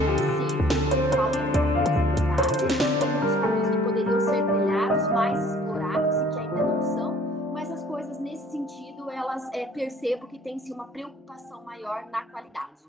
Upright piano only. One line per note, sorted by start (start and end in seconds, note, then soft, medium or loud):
0.07 0.66 G4 medium
0.70 0.88 A4 medium
0.91 1.09 C5 medium
1.12 1.51 C5 medium
1.54 1.72 D5 medium
1.75 2.34 F5 medium
2.38 2.78 C5 medium
2.80 2.98 D5 medium
3.01 3.19 C5 medium
3.22 3.40 A#4 loud
3.43 4.02 A4 medium
4.06 4.24 A#4 medium
4.27 4.45 D5 medium
4.48 4.87 D5 medium
4.90 5.08 D#5 loud
5.11 5.70 F5 medium
5.95 6.54 D#5 medium
6.58 7.80 D5 medium